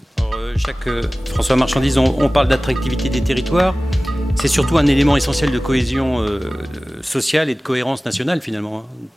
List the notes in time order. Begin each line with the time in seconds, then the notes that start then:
0.17 E1 G3 A3 D4 E4 A4 B4, kick, closed hi-hat
0.32 claves
0.55 kick
0.65 finger snap, closed hi-hat
0.88 claves
1.02 kick, closed hi-hat
1.12 closed hi-hat
1.26 closed hi-hat
1.35 kick, claves
1.49 closed hi-hat
1.58 D1, closed hi-hat
1.73 finger snap
1.82 B1
2.05 A1 A3 C#4 E4 C#5, kick, closed hi-hat
2.20 claves
2.43 kick
2.52 finger snap, closed hi-hat
2.76 claves
2.90 closed hi-hat
2.99 closed hi-hat
3.13 closed hi-hat
3.22 G1, kick
3.37 closed hi-hat
3.46 closed hi-hat
3.60 finger snap, kick
3.69 C#2
3.92 B1 G3 D4 F#4 B4, kick, closed hi-hat
4.07 claves
4.30 kick
4.39 finger snap, closed hi-hat
4.61 B2 F#3, claves
4.65 A4
4.77 kick, closed hi-hat
4.86 closed hi-hat
5.01 closed hi-hat
5.10 kick, claves
5.24 closed hi-hat
5.33 A1, closed hi-hat
5.47 finger snap
5.56 F#1
5.80 D2 A3 D5, kick, closed hi-hat
5.94 claves
6.18 kick
6.27 finger snap, closed hi-hat
6.42 closed hi-hat
6.47 D3 A3
6.51 F#4, claves
6.65 closed hi-hat
6.74 closed hi-hat
6.89 closed hi-hat
6.97 A1, kick
7.12 closed hi-hat
7.21 closed hi-hat
7.35 finger snap, kick